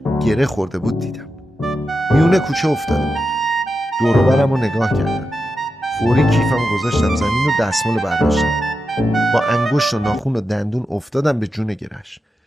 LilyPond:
<<
  \new Staff \with { instrumentName = "Bandoneon" } { \time 4/4 \key d \mixolydian \tempo 4 = 118 r2. d''8 fis''8~ | \key g \minor fis''8. g''4~ g''16 bes''4 g''8 bes''16 ees''16~ | ees''16 g''8 a''8 fis''8 g''8 a''8 bes''8 g''8 a''16~ | a''16 bes''8 c'''8 ees'''8 d'''16 c'''8 bes''8 a''8 g''16 fis''16~ |
fis''16 bes''8 a''8 g''8 fis''8 d''8 ees''16 d''8 fis''8 | }
  \new Staff \with { instrumentName = "Grand piano" } { \clef bass \time 4/4 \key d \mixolydian <d, d fis a fis'>8 r4 <a,, a, d fis a fis'>8 r4 <d, d fis a fis'>8 r8 | \key g \minor <g,, g, d g bes g'>8 r4 <d, d g bes g'>8 r2 | <g,, g, ees g c' g'>8 r4 <g,, g, ees g c' g'>8 r4. r32 fis,,32 g,,32 aes,,32 | <a,, a, ees a c' a'>8 r4 <ees,, ees, ees a c' a'>8 r2 |
<d, d fis a d' a'>8 r4 <a,, a, fis a d' a'>8 r4. r32 b,,32 c,32 r32 | }
  \new Staff \with { instrumentName = "Double bass" } { \clef bass \time 4/4 \key d \mixolydian r1 | \key g \minor g,,8 r4 d,8 r2 | g,,8 r4 g,,8 r4. g,,8 | a,,8 r4 ees,8 r2 |
d,8 r4 a,,8 r4. c,8 | }
>>